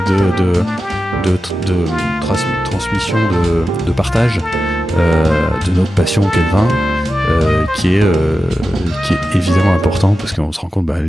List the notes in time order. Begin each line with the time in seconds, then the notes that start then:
Already playing: G2
0.00 A#4
0.05 snare, ride
0.14 A4
0.18 A#2 F3 A#3 D#4 A4 C5, ride
0.23 G4
0.45 A#3
0.54 A2, hi-hat pedal, ride
0.59 D4
0.66 snare
0.77 G4, muted upright bass stroke, snare, ride
0.90 G2, snare, ride
1.12 D3 G3 C4 F4 A4, kick
1.26 F2, hi-hat pedal, ride
1.49 C3 F3 A#3 D#4 G4, ride
1.62 D#2, ride
1.86 F4, snare, ride
1.98 D2, hi-hat pedal, ride
2.22 F3 A#3 D#4 A4 C5
2.34 C2, ride
2.71 A#1 A#4, hi-hat pedal, ride
2.95 ride
3.07 A1 D3 G3 C4 F4 A4, ride
3.12 C5
3.31 A4, snare
3.42 A#1, hi-hat pedal, ride
3.67 D3 G3 C4 F4 G4, muted upright bass stroke, ride
3.79 C2, ride
4.05 F4
4.16 D#2, hi-hat pedal, ride
4.39 A4, ride
4.52 D2 F3 A#3 D#4 A4 C5, ride
4.88 F2 A#4, hi-hat pedal, ride
5.11 D3 G3 C4 F4 G4, ride
5.25 A2 C5, snare, ride
5.37 F2
5.48 D2 A4, kick
5.61 G2, hi-hat pedal, ride
5.73 snare
5.84 snare
5.97 F2 D#3 A3 D4 G4 A#4, ride
6.21 A4, snare
6.33 D#2 D3 G3 C4 F4 A4, hi-hat pedal, ride
6.56 C5, snare
6.69 D2 D3 G3 C4 F4 A4, ride
7.05 C2, hi-hat pedal, ride
7.09 D5
7.41 G#1 D#5, snare, ride
7.65 C5, muted upright bass stroke, kick
7.78 A#1, snare, hi-hat pedal, ride
8.01 F3 A#3 D#4 G#4 C5, kick, ride
8.14 C2, ride
8.50 A#1, hi-hat pedal
8.62 snare
8.74 snare
8.86 C#2, kick, crash
8.91 D#5
9.10 snare
9.22 D#2, hi-hat pedal, ride
9.46 F3 A#3 D#4 G#4 C#5, snare, ride
9.58 F2, ride
9.81 F3 A#3 D#4 G#4 C#5
9.94 G2, hi-hat pedal, ride
10.19 snare, ride
10.31 G#2, ride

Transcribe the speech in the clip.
de, de de, de transmission de, partage euh, de notre passion qu'est le vin euh, qui est euh, qui est évidemment important parce qu'on se rend compte bah les